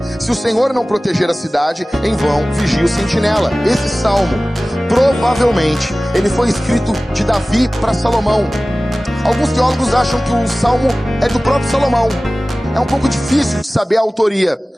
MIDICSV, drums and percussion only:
0, 0, Header, 1, 2, 480
1, 0, Start_track
1, 0, Key_signature, -5, "major"
1, 0, Tempo, 396563
1, 420, Time_signature, 4, 2, 24, 8
1, 16506, End_track
2, 0, Start_track
2, 0, Title_t, "Drums"
2, 2653, Note_on_c, 9, 39, 94
2, 2774, Note_off_c, 9, 39, 0
2, 3138, Note_on_c, 9, 39, 115
2, 3259, Note_off_c, 9, 39, 0
2, 3602, Note_on_c, 9, 39, 108
2, 3723, Note_off_c, 9, 39, 0
2, 4074, Note_on_c, 9, 39, 123
2, 4195, Note_off_c, 9, 39, 0
2, 4565, Note_on_c, 9, 39, 120
2, 4686, Note_off_c, 9, 39, 0
2, 5053, Note_on_c, 9, 39, 113
2, 5174, Note_off_c, 9, 39, 0
2, 5525, Note_on_c, 9, 39, 107
2, 5647, Note_off_c, 9, 39, 0
2, 6005, Note_on_c, 9, 39, 127
2, 6126, Note_off_c, 9, 39, 0
2, 6491, Note_on_c, 9, 39, 116
2, 6612, Note_off_c, 9, 39, 0
2, 6972, Note_on_c, 9, 39, 115
2, 7093, Note_off_c, 9, 39, 0
2, 7457, Note_on_c, 9, 39, 106
2, 7578, Note_off_c, 9, 39, 0
2, 7927, Note_on_c, 9, 39, 121
2, 8048, Note_off_c, 9, 39, 0
2, 8412, Note_on_c, 9, 39, 117
2, 8533, Note_off_c, 9, 39, 0
2, 8889, Note_on_c, 9, 39, 108
2, 9010, Note_off_c, 9, 39, 0
2, 9364, Note_on_c, 9, 39, 106
2, 9485, Note_off_c, 9, 39, 0
2, 9840, Note_on_c, 9, 39, 107
2, 9961, Note_off_c, 9, 39, 0
2, 10325, Note_on_c, 9, 39, 106
2, 10446, Note_off_c, 9, 39, 0
2, 10809, Note_on_c, 9, 39, 115
2, 10930, Note_off_c, 9, 39, 0
2, 11286, Note_on_c, 9, 39, 102
2, 11408, Note_off_c, 9, 39, 0
2, 11752, Note_on_c, 9, 39, 127
2, 11873, Note_off_c, 9, 39, 0
2, 12235, Note_on_c, 9, 39, 111
2, 12356, Note_off_c, 9, 39, 0
2, 12716, Note_on_c, 9, 39, 127
2, 12837, Note_off_c, 9, 39, 0
2, 13192, Note_on_c, 9, 39, 108
2, 13313, Note_off_c, 9, 39, 0
2, 13676, Note_on_c, 9, 39, 126
2, 13797, Note_off_c, 9, 39, 0
2, 14167, Note_on_c, 9, 39, 107
2, 14288, Note_off_c, 9, 39, 0
2, 14655, Note_on_c, 9, 39, 124
2, 14776, Note_off_c, 9, 39, 0
2, 15128, Note_on_c, 9, 39, 104
2, 15249, Note_off_c, 9, 39, 0
2, 15603, Note_on_c, 9, 39, 112
2, 15724, Note_off_c, 9, 39, 0
2, 16087, Note_on_c, 9, 39, 105
2, 16208, Note_off_c, 9, 39, 0
2, 16506, End_track
0, 0, End_of_file